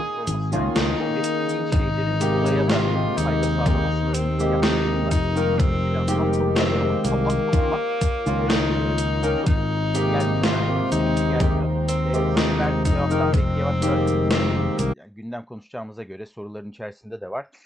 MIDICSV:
0, 0, Header, 1, 6, 480
1, 0, Start_track
1, 0, Key_signature, -4, "major"
1, 0, Tempo, 967742
1, 856, Time_signature, 4, 2, 24, 8
1, 7410, End_track
2, 0, Start_track
2, 0, Title_t, "Ambient pad"
2, 0, Program_c, 0, 92
2, 856, Note_on_c, 0, 67, 82
2, 857, Note_on_c, 0, 70, 73
2, 857, Note_on_c, 0, 72, 74
2, 2520, Note_off_c, 0, 72, 0
2, 2535, Note_on_c, 0, 75, 72
2, 3716, Note_off_c, 0, 67, 0
2, 3717, Note_off_c, 0, 70, 0
2, 3735, Note_on_c, 0, 82, 92
2, 3736, Note_on_c, 0, 73, 76
2, 3737, Note_on_c, 0, 65, 85
2, 4675, Note_off_c, 0, 75, 0
2, 4686, Note_off_c, 0, 73, 0
2, 4687, Note_off_c, 0, 65, 0
2, 4698, Note_on_c, 0, 56, 84
2, 4698, Note_on_c, 0, 72, 77
2, 4699, Note_on_c, 0, 79, 76
2, 6360, Note_off_c, 0, 72, 0
2, 6376, Note_on_c, 0, 75, 76
2, 7410, Note_off_c, 0, 56, 0
2, 7410, Note_off_c, 0, 75, 0
2, 7410, Note_off_c, 0, 79, 0
2, 7410, Note_off_c, 0, 82, 0
2, 7410, End_track
3, 0, Start_track
3, 0, Title_t, "Tenor saxophone"
3, 0, Program_c, 1, 66
3, 0, Note_on_c, 1, 68, 127
3, 244, Note_off_c, 1, 68, 0
3, 373, Note_on_c, 1, 63, 113
3, 834, Note_off_c, 1, 63, 0
3, 851, Note_on_c, 1, 63, 115
3, 1331, Note_on_c, 1, 65, 109
3, 1339, Note_off_c, 1, 63, 0
3, 1572, Note_on_c, 1, 63, 117
3, 1579, Note_off_c, 1, 65, 0
3, 2052, Note_on_c, 1, 60, 100
3, 2060, Note_off_c, 1, 63, 0
3, 2288, Note_off_c, 1, 60, 0
3, 2291, Note_on_c, 1, 63, 110
3, 2517, Note_off_c, 1, 63, 0
3, 2533, Note_on_c, 1, 63, 103
3, 2772, Note_on_c, 1, 60, 113
3, 2779, Note_off_c, 1, 63, 0
3, 3124, Note_off_c, 1, 60, 0
3, 3249, Note_on_c, 1, 60, 103
3, 3492, Note_on_c, 1, 58, 114
3, 3499, Note_off_c, 1, 60, 0
3, 4212, Note_on_c, 1, 63, 113
3, 4220, Note_off_c, 1, 58, 0
3, 4692, Note_off_c, 1, 63, 0
3, 4695, Note_on_c, 1, 63, 117
3, 5174, Note_on_c, 1, 65, 108
3, 5182, Note_off_c, 1, 63, 0
3, 5412, Note_off_c, 1, 65, 0
3, 5415, Note_on_c, 1, 63, 114
3, 5746, Note_off_c, 1, 63, 0
3, 5895, Note_on_c, 1, 60, 99
3, 6133, Note_on_c, 1, 63, 105
3, 6140, Note_off_c, 1, 60, 0
3, 6370, Note_off_c, 1, 63, 0
3, 6373, Note_on_c, 1, 63, 100
3, 6612, Note_on_c, 1, 60, 110
3, 6620, Note_off_c, 1, 63, 0
3, 7090, Note_off_c, 1, 60, 0
3, 7093, Note_on_c, 1, 60, 100
3, 7331, Note_on_c, 1, 58, 111
3, 7338, Note_off_c, 1, 60, 0
3, 7410, Note_off_c, 1, 58, 0
3, 7410, End_track
4, 0, Start_track
4, 0, Title_t, "Tine electric piano"
4, 0, Program_c, 2, 4
4, 257, Note_on_c, 2, 51, 87
4, 260, Note_on_c, 2, 58, 78
4, 262, Note_on_c, 2, 61, 79
4, 265, Note_on_c, 2, 65, 93
4, 469, Note_off_c, 2, 51, 0
4, 470, Note_off_c, 2, 58, 0
4, 471, Note_off_c, 2, 61, 0
4, 472, Note_off_c, 2, 65, 0
4, 496, Note_on_c, 2, 51, 74
4, 498, Note_on_c, 2, 58, 67
4, 502, Note_on_c, 2, 61, 65
4, 504, Note_on_c, 2, 68, 81
4, 840, Note_off_c, 2, 51, 0
4, 841, Note_off_c, 2, 58, 0
4, 843, Note_off_c, 2, 61, 0
4, 844, Note_off_c, 2, 68, 0
4, 1091, Note_on_c, 2, 48, 91
4, 1094, Note_on_c, 2, 56, 83
4, 1096, Note_on_c, 2, 58, 84
4, 1099, Note_on_c, 2, 67, 99
4, 1428, Note_off_c, 2, 48, 0
4, 1429, Note_off_c, 2, 56, 0
4, 1431, Note_off_c, 2, 58, 0
4, 1432, Note_off_c, 2, 67, 0
4, 1457, Note_on_c, 2, 48, 76
4, 1459, Note_on_c, 2, 56, 69
4, 1462, Note_on_c, 2, 58, 67
4, 1465, Note_on_c, 2, 67, 83
4, 1786, Note_off_c, 2, 48, 0
4, 1787, Note_off_c, 2, 56, 0
4, 1789, Note_off_c, 2, 58, 0
4, 1790, Note_off_c, 2, 67, 0
4, 1813, Note_on_c, 2, 48, 79
4, 1815, Note_on_c, 2, 56, 73
4, 1817, Note_on_c, 2, 58, 70
4, 1820, Note_on_c, 2, 67, 87
4, 1906, Note_off_c, 2, 48, 0
4, 1907, Note_off_c, 2, 56, 0
4, 1908, Note_off_c, 2, 58, 0
4, 1909, Note_off_c, 2, 67, 0
4, 2177, Note_on_c, 2, 48, 84
4, 2179, Note_on_c, 2, 56, 76
4, 2182, Note_on_c, 2, 58, 76
4, 2185, Note_on_c, 2, 67, 92
4, 2520, Note_off_c, 2, 48, 0
4, 2521, Note_off_c, 2, 56, 0
4, 2523, Note_off_c, 2, 58, 0
4, 2524, Note_off_c, 2, 67, 0
4, 2657, Note_on_c, 2, 51, 99
4, 2659, Note_on_c, 2, 56, 87
4, 2662, Note_on_c, 2, 58, 90
4, 2664, Note_on_c, 2, 70, 109
4, 2743, Note_off_c, 2, 51, 0
4, 2745, Note_off_c, 2, 56, 0
4, 2746, Note_off_c, 2, 58, 0
4, 2747, Note_off_c, 2, 70, 0
4, 3012, Note_on_c, 2, 51, 94
4, 3014, Note_on_c, 2, 56, 86
4, 3016, Note_on_c, 2, 58, 86
4, 3019, Note_on_c, 2, 67, 100
4, 3349, Note_off_c, 2, 51, 0
4, 3350, Note_off_c, 2, 56, 0
4, 3351, Note_off_c, 2, 58, 0
4, 3352, Note_off_c, 2, 67, 0
4, 3376, Note_on_c, 2, 51, 73
4, 3379, Note_on_c, 2, 56, 70
4, 3381, Note_on_c, 2, 58, 69
4, 3384, Note_on_c, 2, 67, 82
4, 3706, Note_off_c, 2, 51, 0
4, 3708, Note_off_c, 2, 56, 0
4, 3708, Note_off_c, 2, 58, 0
4, 3710, Note_off_c, 2, 67, 0
4, 3731, Note_on_c, 2, 51, 79
4, 3733, Note_on_c, 2, 58, 73
4, 3736, Note_on_c, 2, 61, 73
4, 3739, Note_on_c, 2, 65, 91
4, 3825, Note_off_c, 2, 51, 0
4, 3826, Note_off_c, 2, 58, 0
4, 3828, Note_off_c, 2, 61, 0
4, 3829, Note_off_c, 2, 65, 0
4, 4096, Note_on_c, 2, 51, 86
4, 4098, Note_on_c, 2, 58, 80
4, 4101, Note_on_c, 2, 61, 78
4, 4103, Note_on_c, 2, 65, 96
4, 4548, Note_off_c, 2, 51, 0
4, 4549, Note_off_c, 2, 58, 0
4, 4551, Note_off_c, 2, 61, 0
4, 4552, Note_off_c, 2, 65, 0
4, 4575, Note_on_c, 2, 51, 96
4, 4578, Note_on_c, 2, 58, 89
4, 4581, Note_on_c, 2, 61, 91
4, 4583, Note_on_c, 2, 70, 108
4, 4663, Note_off_c, 2, 51, 0
4, 4664, Note_off_c, 2, 58, 0
4, 4665, Note_off_c, 2, 61, 0
4, 4667, Note_off_c, 2, 70, 0
4, 4932, Note_on_c, 2, 48, 92
4, 4934, Note_on_c, 2, 56, 86
4, 4937, Note_on_c, 2, 58, 82
4, 4938, Note_on_c, 2, 67, 98
4, 5268, Note_off_c, 2, 48, 0
4, 5270, Note_off_c, 2, 56, 0
4, 5271, Note_off_c, 2, 58, 0
4, 5272, Note_off_c, 2, 67, 0
4, 5296, Note_on_c, 2, 48, 75
4, 5299, Note_on_c, 2, 56, 70
4, 5302, Note_on_c, 2, 58, 69
4, 5304, Note_on_c, 2, 67, 85
4, 5626, Note_off_c, 2, 48, 0
4, 5627, Note_off_c, 2, 56, 0
4, 5629, Note_off_c, 2, 58, 0
4, 5630, Note_off_c, 2, 67, 0
4, 5653, Note_on_c, 2, 48, 81
4, 5655, Note_on_c, 2, 56, 73
4, 5657, Note_on_c, 2, 58, 75
4, 5660, Note_on_c, 2, 67, 87
4, 5746, Note_off_c, 2, 48, 0
4, 5747, Note_off_c, 2, 56, 0
4, 5748, Note_off_c, 2, 58, 0
4, 5749, Note_off_c, 2, 67, 0
4, 6017, Note_on_c, 2, 48, 86
4, 6020, Note_on_c, 2, 56, 78
4, 6022, Note_on_c, 2, 58, 76
4, 6025, Note_on_c, 2, 67, 97
4, 6360, Note_off_c, 2, 48, 0
4, 6362, Note_off_c, 2, 56, 0
4, 6362, Note_off_c, 2, 58, 0
4, 6364, Note_off_c, 2, 67, 0
4, 6498, Note_on_c, 2, 51, 99
4, 6500, Note_on_c, 2, 56, 88
4, 6503, Note_on_c, 2, 58, 86
4, 6505, Note_on_c, 2, 70, 108
4, 6584, Note_off_c, 2, 51, 0
4, 6585, Note_off_c, 2, 56, 0
4, 6586, Note_off_c, 2, 58, 0
4, 6588, Note_off_c, 2, 70, 0
4, 6851, Note_on_c, 2, 51, 94
4, 6854, Note_on_c, 2, 56, 85
4, 6856, Note_on_c, 2, 58, 86
4, 6859, Note_on_c, 2, 67, 102
4, 7188, Note_off_c, 2, 51, 0
4, 7189, Note_off_c, 2, 56, 0
4, 7191, Note_off_c, 2, 58, 0
4, 7192, Note_off_c, 2, 67, 0
4, 7216, Note_on_c, 2, 51, 73
4, 7219, Note_on_c, 2, 56, 67
4, 7222, Note_on_c, 2, 58, 69
4, 7224, Note_on_c, 2, 67, 86
4, 7410, Note_off_c, 2, 51, 0
4, 7410, Note_off_c, 2, 56, 0
4, 7410, Note_off_c, 2, 58, 0
4, 7410, Note_off_c, 2, 67, 0
4, 7410, End_track
5, 0, Start_track
5, 0, Title_t, "Fingered electric bass"
5, 0, Program_c, 3, 33
5, 135, Note_on_c, 3, 32, 94
5, 260, Note_on_c, 3, 37, 79
5, 267, Note_off_c, 3, 32, 0
5, 337, Note_off_c, 3, 37, 0
5, 375, Note_on_c, 3, 37, 96
5, 458, Note_off_c, 3, 37, 0
5, 855, Note_on_c, 3, 32, 102
5, 1513, Note_off_c, 3, 32, 0
5, 1574, Note_on_c, 3, 39, 79
5, 2535, Note_on_c, 3, 29, 80
5, 2542, Note_off_c, 3, 39, 0
5, 3433, Note_off_c, 3, 29, 0
5, 3494, Note_on_c, 3, 36, 81
5, 3657, Note_off_c, 3, 36, 0
5, 4100, Note_on_c, 3, 37, 86
5, 4633, Note_off_c, 3, 37, 0
5, 4695, Note_on_c, 3, 32, 101
5, 5353, Note_off_c, 3, 32, 0
5, 5414, Note_on_c, 3, 39, 81
5, 6375, Note_on_c, 3, 29, 83
5, 6383, Note_off_c, 3, 39, 0
5, 7273, Note_off_c, 3, 29, 0
5, 7336, Note_on_c, 3, 36, 83
5, 7410, Note_off_c, 3, 36, 0
5, 7410, End_track
6, 0, Start_track
6, 0, Title_t, "Drums"
6, 136, Note_on_c, 9, 42, 68
6, 136, Note_on_c, 9, 69, 67
6, 186, Note_off_c, 9, 42, 0
6, 186, Note_off_c, 9, 69, 0
6, 261, Note_on_c, 9, 69, 39
6, 311, Note_off_c, 9, 69, 0
6, 377, Note_on_c, 9, 38, 116
6, 377, Note_on_c, 9, 42, 80
6, 377, Note_on_c, 9, 69, 28
6, 426, Note_off_c, 9, 38, 0
6, 426, Note_off_c, 9, 42, 0
6, 426, Note_off_c, 9, 69, 0
6, 616, Note_on_c, 9, 42, 66
6, 616, Note_on_c, 9, 69, 66
6, 665, Note_off_c, 9, 42, 0
6, 665, Note_off_c, 9, 69, 0
6, 740, Note_on_c, 9, 69, 40
6, 789, Note_off_c, 9, 69, 0
6, 855, Note_on_c, 9, 36, 120
6, 856, Note_on_c, 9, 42, 83
6, 856, Note_on_c, 9, 69, 29
6, 905, Note_off_c, 9, 36, 0
6, 905, Note_off_c, 9, 42, 0
6, 905, Note_off_c, 9, 69, 0
6, 1096, Note_on_c, 9, 42, 69
6, 1096, Note_on_c, 9, 69, 66
6, 1145, Note_off_c, 9, 42, 0
6, 1145, Note_off_c, 9, 69, 0
6, 1221, Note_on_c, 9, 69, 38
6, 1270, Note_off_c, 9, 69, 0
6, 1336, Note_on_c, 9, 38, 122
6, 1336, Note_on_c, 9, 42, 82
6, 1336, Note_on_c, 9, 69, 29
6, 1386, Note_off_c, 9, 38, 0
6, 1386, Note_off_c, 9, 42, 0
6, 1386, Note_off_c, 9, 69, 0
6, 1577, Note_on_c, 9, 42, 70
6, 1577, Note_on_c, 9, 69, 69
6, 1626, Note_off_c, 9, 42, 0
6, 1626, Note_off_c, 9, 69, 0
6, 1701, Note_on_c, 9, 42, 37
6, 1701, Note_on_c, 9, 69, 37
6, 1751, Note_off_c, 9, 42, 0
6, 1751, Note_off_c, 9, 69, 0
6, 1815, Note_on_c, 9, 36, 125
6, 1817, Note_on_c, 9, 42, 85
6, 1817, Note_on_c, 9, 69, 29
6, 1865, Note_off_c, 9, 36, 0
6, 1866, Note_off_c, 9, 42, 0
6, 1866, Note_off_c, 9, 69, 0
6, 2056, Note_on_c, 9, 42, 68
6, 2056, Note_on_c, 9, 69, 69
6, 2106, Note_off_c, 9, 42, 0
6, 2106, Note_off_c, 9, 69, 0
6, 2181, Note_on_c, 9, 69, 39
6, 2231, Note_off_c, 9, 69, 0
6, 2296, Note_on_c, 9, 38, 115
6, 2296, Note_on_c, 9, 42, 81
6, 2296, Note_on_c, 9, 69, 28
6, 2346, Note_off_c, 9, 38, 0
6, 2346, Note_off_c, 9, 42, 0
6, 2346, Note_off_c, 9, 69, 0
6, 2535, Note_on_c, 9, 36, 61
6, 2536, Note_on_c, 9, 42, 69
6, 2536, Note_on_c, 9, 69, 67
6, 2585, Note_off_c, 9, 36, 0
6, 2585, Note_off_c, 9, 42, 0
6, 2585, Note_off_c, 9, 69, 0
6, 2661, Note_on_c, 9, 69, 39
6, 2710, Note_off_c, 9, 69, 0
6, 2775, Note_on_c, 9, 36, 124
6, 2776, Note_on_c, 9, 42, 85
6, 2776, Note_on_c, 9, 69, 29
6, 2825, Note_off_c, 9, 36, 0
6, 2826, Note_off_c, 9, 42, 0
6, 2826, Note_off_c, 9, 69, 0
6, 3016, Note_on_c, 9, 42, 70
6, 3016, Note_on_c, 9, 69, 68
6, 3065, Note_off_c, 9, 42, 0
6, 3065, Note_off_c, 9, 69, 0
6, 3140, Note_on_c, 9, 69, 37
6, 3190, Note_off_c, 9, 69, 0
6, 3255, Note_on_c, 9, 38, 124
6, 3255, Note_on_c, 9, 42, 83
6, 3255, Note_on_c, 9, 69, 29
6, 3305, Note_off_c, 9, 38, 0
6, 3305, Note_off_c, 9, 42, 0
6, 3305, Note_off_c, 9, 69, 0
6, 3495, Note_on_c, 9, 42, 69
6, 3495, Note_on_c, 9, 69, 69
6, 3545, Note_off_c, 9, 42, 0
6, 3545, Note_off_c, 9, 69, 0
6, 3620, Note_on_c, 9, 42, 38
6, 3620, Note_on_c, 9, 69, 36
6, 3669, Note_off_c, 9, 42, 0
6, 3669, Note_off_c, 9, 69, 0
6, 3735, Note_on_c, 9, 36, 124
6, 3736, Note_on_c, 9, 42, 88
6, 3736, Note_on_c, 9, 69, 29
6, 3785, Note_off_c, 9, 36, 0
6, 3785, Note_off_c, 9, 42, 0
6, 3785, Note_off_c, 9, 69, 0
6, 3975, Note_on_c, 9, 36, 66
6, 3975, Note_on_c, 9, 42, 69
6, 3975, Note_on_c, 9, 69, 63
6, 4025, Note_off_c, 9, 36, 0
6, 4025, Note_off_c, 9, 42, 0
6, 4025, Note_off_c, 9, 69, 0
6, 4100, Note_on_c, 9, 69, 37
6, 4150, Note_off_c, 9, 69, 0
6, 4215, Note_on_c, 9, 38, 123
6, 4215, Note_on_c, 9, 42, 82
6, 4215, Note_on_c, 9, 69, 28
6, 4265, Note_off_c, 9, 38, 0
6, 4265, Note_off_c, 9, 42, 0
6, 4265, Note_off_c, 9, 69, 0
6, 4456, Note_on_c, 9, 42, 70
6, 4456, Note_on_c, 9, 69, 64
6, 4505, Note_off_c, 9, 42, 0
6, 4505, Note_off_c, 9, 69, 0
6, 4580, Note_on_c, 9, 69, 38
6, 4630, Note_off_c, 9, 69, 0
6, 4695, Note_on_c, 9, 36, 123
6, 4695, Note_on_c, 9, 42, 81
6, 4695, Note_on_c, 9, 69, 28
6, 4745, Note_off_c, 9, 36, 0
6, 4745, Note_off_c, 9, 42, 0
6, 4745, Note_off_c, 9, 69, 0
6, 4935, Note_on_c, 9, 42, 68
6, 4935, Note_on_c, 9, 69, 62
6, 4985, Note_off_c, 9, 42, 0
6, 4985, Note_off_c, 9, 69, 0
6, 5060, Note_on_c, 9, 69, 36
6, 5110, Note_off_c, 9, 69, 0
6, 5176, Note_on_c, 9, 38, 125
6, 5176, Note_on_c, 9, 42, 82
6, 5176, Note_on_c, 9, 69, 28
6, 5226, Note_off_c, 9, 38, 0
6, 5226, Note_off_c, 9, 42, 0
6, 5226, Note_off_c, 9, 69, 0
6, 5416, Note_on_c, 9, 42, 69
6, 5416, Note_on_c, 9, 69, 64
6, 5466, Note_off_c, 9, 42, 0
6, 5466, Note_off_c, 9, 69, 0
6, 5540, Note_on_c, 9, 42, 36
6, 5540, Note_on_c, 9, 69, 35
6, 5589, Note_off_c, 9, 42, 0
6, 5589, Note_off_c, 9, 69, 0
6, 5655, Note_on_c, 9, 36, 127
6, 5656, Note_on_c, 9, 42, 85
6, 5656, Note_on_c, 9, 69, 28
6, 5705, Note_off_c, 9, 36, 0
6, 5705, Note_off_c, 9, 42, 0
6, 5705, Note_off_c, 9, 69, 0
6, 5896, Note_on_c, 9, 42, 68
6, 5896, Note_on_c, 9, 69, 62
6, 5945, Note_off_c, 9, 42, 0
6, 5945, Note_off_c, 9, 69, 0
6, 6021, Note_on_c, 9, 69, 36
6, 6070, Note_off_c, 9, 69, 0
6, 6136, Note_on_c, 9, 38, 122
6, 6136, Note_on_c, 9, 42, 81
6, 6136, Note_on_c, 9, 69, 26
6, 6185, Note_off_c, 9, 38, 0
6, 6185, Note_off_c, 9, 42, 0
6, 6185, Note_off_c, 9, 69, 0
6, 6375, Note_on_c, 9, 36, 67
6, 6376, Note_on_c, 9, 42, 68
6, 6376, Note_on_c, 9, 69, 64
6, 6425, Note_off_c, 9, 36, 0
6, 6425, Note_off_c, 9, 42, 0
6, 6425, Note_off_c, 9, 69, 0
6, 6501, Note_on_c, 9, 69, 37
6, 6550, Note_off_c, 9, 69, 0
6, 6615, Note_on_c, 9, 36, 126
6, 6616, Note_on_c, 9, 42, 78
6, 6616, Note_on_c, 9, 69, 27
6, 6665, Note_off_c, 9, 36, 0
6, 6666, Note_off_c, 9, 42, 0
6, 6666, Note_off_c, 9, 69, 0
6, 6856, Note_on_c, 9, 42, 66
6, 6856, Note_on_c, 9, 69, 61
6, 6905, Note_off_c, 9, 42, 0
6, 6905, Note_off_c, 9, 69, 0
6, 6980, Note_on_c, 9, 69, 36
6, 7030, Note_off_c, 9, 69, 0
6, 7095, Note_on_c, 9, 38, 122
6, 7095, Note_on_c, 9, 42, 80
6, 7095, Note_on_c, 9, 69, 27
6, 7145, Note_off_c, 9, 38, 0
6, 7145, Note_off_c, 9, 42, 0
6, 7145, Note_off_c, 9, 69, 0
6, 7336, Note_on_c, 9, 42, 68
6, 7336, Note_on_c, 9, 69, 63
6, 7385, Note_off_c, 9, 42, 0
6, 7385, Note_off_c, 9, 69, 0
6, 7410, End_track
0, 0, End_of_file